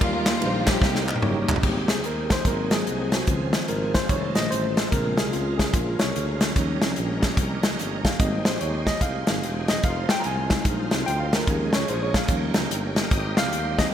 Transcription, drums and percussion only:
0.01 kick loud
0.01 ride medium
0.26 snare loud
0.26 clap loud
0.26 ride medium
0.42 ride medium
0.67 kick medium
0.67 snare loud
0.67 clap loud
0.67 ride medium
0.82 kick loud
0.82 snare medium
0.95 snare medium
1.08 clap loud
1.16 high tom medium
1.22 mid tom loud
1.49 clap loud
1.49 floor tom loud
1.56 floor tom loud
1.63 kick loud
1.63 crash medium
1.88 snare loud
1.88 closed hi-hat medium
2.04 closed hi-hat medium
2.30 kick medium
2.30 snare medium
2.30 closed hi-hat medium
2.45 kick loud
2.45 closed hi-hat medium
2.71 snare loud
2.71 closed hi-hat medium
2.87 closed hi-hat medium
3.12 snare loud
3.12 closed hi-hat medium
3.27 kick loud
3.27 closed hi-hat medium
3.53 snare loud
3.53 closed hi-hat medium
3.68 closed hi-hat medium
3.94 kick medium
3.94 snare medium
3.94 closed hi-hat medium
4.09 kick loud
4.09 closed hi-hat medium
4.35 snare loud
4.35 closed hi-hat medium
4.52 closed hi-hat medium
4.77 snare loud
4.77 closed hi-hat medium
4.92 kick loud
4.92 closed hi-hat medium
5.17 snare loud
5.17 closed hi-hat medium
5.33 closed hi-hat medium
5.59 kick medium
5.59 snare loud
5.59 closed hi-hat medium
5.73 kick loud
5.73 closed hi-hat loud
5.99 snare loud
5.99 closed hi-hat medium
6.16 closed hi-hat medium
6.41 snare loud
6.41 closed hi-hat medium
6.56 kick loud
6.56 closed hi-hat medium
6.82 snare loud
6.82 closed hi-hat medium
6.96 closed hi-hat medium
7.22 kick medium
7.22 snare medium
7.22 closed hi-hat medium
7.37 kick loud
7.37 closed hi-hat loud
7.63 snare loud
7.63 closed hi-hat medium
7.79 closed hi-hat medium
8.05 kick medium
8.05 snare loud
8.05 closed hi-hat medium
8.20 kick loud
8.20 closed hi-hat medium
8.45 snare loud
8.45 closed hi-hat medium
8.61 closed hi-hat medium
8.87 kick medium
8.87 snare loud
8.87 closed hi-hat medium
9.01 kick loud
9.01 closed hi-hat loud
9.27 snare loud
9.27 closed hi-hat medium
9.43 closed hi-hat medium
9.68 snare loud
9.68 closed hi-hat medium
9.83 kick loud
9.83 closed hi-hat medium
10.09 snare loud
10.09 closed hi-hat medium
10.24 closed hi-hat medium
10.50 kick medium
10.50 snare loud
10.50 closed hi-hat medium
10.65 kick loud
10.65 closed hi-hat loud
10.91 snare loud
10.91 closed hi-hat medium
11.08 closed hi-hat medium
11.33 snare loud
11.33 closed hi-hat medium
11.47 kick loud
11.47 closed hi-hat medium
11.73 snare loud
11.73 closed hi-hat medium
11.88 closed hi-hat medium
12.14 kick medium
12.14 snare loud
12.14 closed hi-hat medium
12.28 kick loud
12.28 closed hi-hat medium
12.54 snare loud
12.54 closed hi-hat medium
12.71 closed hi-hat medium
12.96 snare loud
12.96 closed hi-hat medium
13.11 kick loud
13.11 closed hi-hat medium
13.37 snare loud
13.37 closed hi-hat medium
13.53 closed hi-hat medium
13.78 kick medium
13.78 snare loud
13.78 closed hi-hat medium

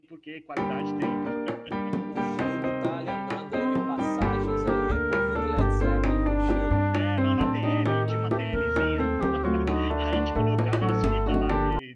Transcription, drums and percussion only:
0.57 high bongo medium
0.80 high bongo soft
1.02 high bongo soft
1.48 high bongo medium
1.71 high bongo soft
1.93 high bongo soft
1.93 low bongo medium
2.16 high bongo soft
2.39 high bongo medium
2.62 high bongo soft
2.85 high bongo medium
3.30 high bongo medium
3.54 high bongo soft
3.75 high bongo soft
3.75 low bongo medium
3.99 high bongo soft
4.22 high bongo medium
4.44 high bongo soft
4.67 high bongo medium
5.13 high bongo medium
5.36 high bongo soft
5.59 high bongo soft
5.59 low bongo medium
5.81 high bongo soft
6.04 high bongo medium
6.27 high bongo soft
6.50 high bongo medium
6.95 high bongo medium
7.18 high bongo soft
7.41 high bongo soft
7.41 low bongo medium
7.63 high bongo soft
7.86 high bongo medium
8.08 high bongo soft
8.31 high bongo medium
8.76 high bongo medium
9.00 high bongo soft
9.23 high bongo soft
9.23 low bongo medium
9.45 high bongo soft
9.68 high bongo medium
9.91 high bongo soft
10.13 high bongo medium
10.59 high bongo medium
10.73 high bongo medium
10.89 high bongo medium
11.04 low bongo loud
11.34 low bongo medium
11.50 high bongo medium
11.72 high bongo soft

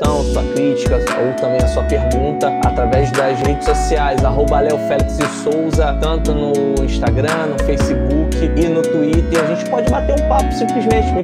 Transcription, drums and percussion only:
0.04 kick loud
0.04 closed hi-hat medium
0.04 crash medium
0.34 closed hi-hat soft
0.56 closed hi-hat medium
0.86 kick medium
0.86 closed hi-hat soft
1.07 clap loud
1.07 closed hi-hat medium
1.38 closed hi-hat soft
1.59 kick medium
1.59 closed hi-hat medium
1.89 closed hi-hat soft
2.11 closed hi-hat medium
2.41 closed hi-hat medium
2.63 kick medium
2.63 closed hi-hat medium
2.93 kick medium
3.15 clap loud
3.15 closed hi-hat medium
3.44 kick loud
3.44 cross-stick loud
3.44 closed hi-hat soft
3.68 clap medium
4.18 kick loud
4.18 closed hi-hat medium
4.48 closed hi-hat soft
4.70 closed hi-hat medium
4.99 kick medium
4.99 closed hi-hat soft
5.21 clap loud
5.21 closed hi-hat medium
5.52 closed hi-hat soft
5.73 kick medium
5.73 closed hi-hat medium
6.03 closed hi-hat soft
6.25 closed hi-hat medium
6.55 closed hi-hat medium
6.77 closed hi-hat medium
7.07 kick medium
7.29 clap loud
7.29 closed hi-hat medium
7.58 cross-stick loud
7.58 closed hi-hat medium
7.80 kick loud
7.80 clap medium
8.32 closed hi-hat medium
8.61 closed hi-hat soft
8.84 closed hi-hat medium
9.13 kick medium
9.13 closed hi-hat soft
9.35 clap loud
9.35 closed hi-hat medium
9.66 closed hi-hat soft
9.87 kick medium
9.87 closed hi-hat medium
10.17 closed hi-hat soft
10.39 closed hi-hat medium
10.69 closed hi-hat medium
10.91 kick medium
10.91 closed hi-hat medium

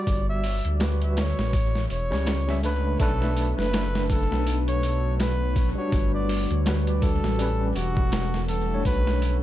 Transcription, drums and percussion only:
0.07 kick loud
0.07 open hi-hat medium
0.44 open hi-hat medium
0.65 closed hi-hat soft
0.80 snare loud
0.80 open hi-hat medium
1.02 closed hi-hat soft
1.17 snare loud
1.17 open hi-hat medium
1.39 snare medium
1.53 kick loud
1.53 open hi-hat medium
1.75 snare soft
1.90 open hi-hat medium
2.12 snare soft
2.26 snare loud
2.26 open hi-hat medium
2.49 snare soft
2.63 open hi-hat medium
3.00 kick loud
3.00 open hi-hat medium
3.22 snare soft
3.37 open hi-hat medium
3.59 snare soft
3.73 snare loud
3.73 open hi-hat medium
3.95 snare medium
4.10 kick loud
4.10 open hi-hat medium
4.32 snare soft
4.47 open hi-hat medium
4.68 closed hi-hat soft
4.83 open hi-hat medium
5.20 snare loud
5.20 open hi-hat medium
5.56 kick medium
5.56 open hi-hat medium
5.92 kick loud
5.92 open hi-hat medium
6.29 open hi-hat medium
6.51 closed hi-hat soft
6.66 snare loud
6.66 open hi-hat medium
6.87 closed hi-hat soft
7.02 kick loud
7.02 open hi-hat medium
7.24 snare medium
7.39 open hi-hat medium
7.76 open hi-hat medium
7.97 kick loud
8.12 snare loud
8.12 open hi-hat medium
8.34 snare soft
8.48 open hi-hat medium
8.85 kick loud
8.85 open hi-hat medium
9.07 snare soft
9.22 open hi-hat medium

